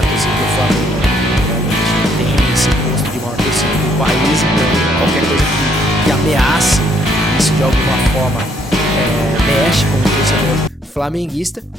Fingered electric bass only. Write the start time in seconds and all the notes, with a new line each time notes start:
0.03 G#1
0.72 G#1
1.04 B1
1.38 G#1
1.72 A1
2.06 G#1
2.38 B1
2.72 G#1
3.07 muted fingered electric bass stroke
3.40 G#1
3.73 G#1
4.06 A1
4.73 E2
5.40 G#1
6.06 G#1
6.39 B1
6.73 G#1
7.07 A1
7.40 G#1
7.73 B1
8.06 G#1
8.40 muted fingered electric bass stroke
8.73 G#1
9.07 G#1
9.40 A1
9.74 G#1
10.06 G#1
10.40 G#1